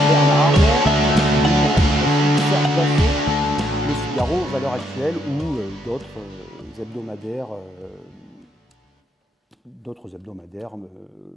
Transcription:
0.00 0.54 D3 medium
0.00 0.60 D3 medium
0.00 0.55 D4 medium
0.00 0.55 F#4 medium
0.00 0.56 A4 medium
0.00 0.54 D5 medium
0.54 1.16 D3 medium
0.54 0.87 D4 loud
0.54 0.85 F#4 loud
0.54 0.85 A4 loud
0.54 0.86 C#5 medium
0.54 kick loud
0.54 crash medium
0.85 1.09 D2 medium
0.85 1.48 D4 medium
0.85 1.46 F#4 medium
0.85 1.45 A4 medium
0.85 1.44 E5 loud
1.02 snare soft
1.15 1.63 D2 medium
1.15 snare loud
1.15 crash medium
1.45 1.77 D4 medium
1.45 1.77 F#4 medium
1.45 1.78 A4 medium
1.45 2.64 F#5 loud
1.76 2.00 D2 loud
1.76 2.36 D3 medium
1.76 2.38 D4 loud
1.76 2.38 F#4 loud
1.76 2.39 A4 loud
1.76 kick loud
1.76 crash medium
2.06 3.01 D3 medium
2.37 2.96 D3 medium
2.37 2.98 D4 medium
2.37 2.98 F#4 loud
2.37 2.99 A4 medium
2.37 snare loud
2.37 crash medium
2.65 2.95 F#5 loud
2.95 3.58 D3 medium
2.95 3.29 D4 loud
2.95 3.28 F#4 loud
2.95 3.83 D5 medium
2.95 kick loud
2.95 crash medium
3.00 3.27 A4 loud
3.27 3.51 D2 loud
3.27 3.90 D4 medium
3.27 3.89 F#4 medium
3.27 3.88 A4 medium
3.45 snare soft
3.58 4.05 A1 loud
3.58 snare loud
3.58 crash medium
3.88 4.19 D4 medium
3.88 4.17 F#4 medium
3.88 4.20 A4 medium
4.18 4.42 G1 loud
4.18 4.78 G3 loud
4.18 4.80 B3 loud
4.18 4.80 D4 loud
4.18 4.80 B4 loud
4.18 4.78 C#5 loud
4.18 kick loud
4.18 crash medium
4.48 5.43 G2 medium
4.79 5.38 G3 medium
4.79 5.40 B3 medium
4.79 5.40 D4 medium
4.79 5.40 B4 medium
4.79 5.39 D5 loud
4.79 snare loud
4.79 crash medium
5.40 6.00 G3 loud
5.40 5.69 B3 loud
5.40 5.71 D4 loud
5.40 5.68 B4 loud
5.40 6.58 D5 loud
5.40 kick loud
5.40 crash medium
5.69 5.93 G1 loud
5.69 6.29 B3 medium
5.69 6.32 D4 medium
5.69 6.28 B4 medium
5.99 6.46 G1 loud
5.99 snare loud
5.99 crash medium
6.29 6.58 B3 medium
6.29 6.60 D4 medium
6.29 6.58 B4 medium
6.59 6.84 D2 loud
6.59 7.18 D3 medium
6.59 7.19 D4 loud
6.59 7.20 F#4 loud
6.59 7.21 A4 loud
6.59 8.36 D5 medium
6.59 kick loud
6.59 crash medium
6.89 7.84 D3 medium
7.20 7.79 D3 medium
7.20 7.80 D4 medium
7.20 7.80 F#4 medium
7.20 7.81 A4 medium
7.20 snare loud
7.20 crash medium
7.80 8.40 D3 loud
7.80 8.11 D4 loud
7.80 8.10 F#4 medium
7.80 8.08 A4 loud
7.80 kick loud
7.80 crash medium
8.10 8.34 D2 medium
8.10 8.71 D4 medium
8.10 8.70 F#4 medium
8.10 8.69 A4 medium
8.40 8.52 D2 medium
8.40 snare loud
8.40 crash medium
8.54 8.68 A1 medium
8.69 8.83 B1 medium
8.69 9.00 D4 medium
8.69 8.99 F#4 medium
8.69 8.99 A4 medium
8.84 8.98 C#2 medium

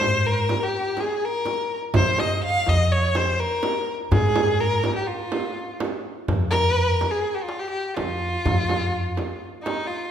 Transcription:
0.00 0.50 G#2 medium
0.00 0.28 C5 loud
0.00 darbuka tek medium
0.00 frame drum medium
0.27 0.65 A#4 medium
0.49 darbuka tek medium
0.49 frame drum medium
0.63 1.01 G4 medium
0.97 1.27 G#4 medium
0.97 darbuka tek medium
0.97 frame drum medium
1.25 1.78 A#4 loud
1.45 darbuka tek medium
1.45 frame drum medium
1.82 darbuka ka soft
1.94 2.13 F2 loud
1.94 2.21 C5 loud
1.94 frame drum medium
1.94 darbuka dum medium
2.18 2.43 D#5 medium
2.18 darbuka tek medium
2.18 frame drum medium
2.44 2.70 F5 loud
2.66 3.41 F2 medium
2.66 2.93 D#5 medium
2.66 darbuka tek medium
2.66 frame drum medium
2.92 3.18 C#5 loud
3.15 3.41 C5 medium
3.15 darbuka tek medium
3.15 frame drum medium
3.40 3.94 A#4 medium
3.63 darbuka tek medium
3.63 frame drum medium
4.00 darbuka ka soft
4.11 4.85 G#2 loud
4.11 4.62 G#4 loud
4.11 darbuka dum medium
4.11 frame drum medium
4.36 darbuka tek medium
4.36 frame drum medium
4.48 darbuka ka soft
4.60 4.95 A#4 loud
4.60 darbuka ka soft
4.84 darbuka tek medium
4.84 frame drum medium
4.96 5.08 G4 medium
5.07 5.80 F4 medium
5.32 frame drum medium
5.80 darbuka tek medium
5.80 frame drum medium
6.28 7.02 F2 medium
6.28 frame drum medium
6.28 darbuka dum medium
6.50 7.12 A#4 loud
6.50 darbuka tek medium
6.50 frame drum medium
6.77 darbuka ka soft
7.01 darbuka tek medium
7.01 frame drum medium
7.11 7.36 G#4 medium
7.35 7.44 G4 medium
7.43 7.61 F4 medium
7.49 darbuka tek medium
7.59 7.69 G4 medium
7.70 7.88 G4 medium
7.88 7.96 G4 medium
7.94 8.34 F2 medium
7.94 9.44 F4 medium
7.94 darbuka tek medium
7.94 frame drum medium
8.22 darbuka ka soft
8.34 darbuka ka soft
8.45 9.19 F2 medium
8.45 frame drum medium
8.45 darbuka dum medium
8.69 darbuka tek medium
8.69 frame drum medium
8.95 darbuka ka soft
9.17 darbuka tek medium
9.17 frame drum medium
9.63 9.88 D#4 medium
9.63 darbuka tek medium
9.63 frame drum medium
9.87 10.10 F4 medium

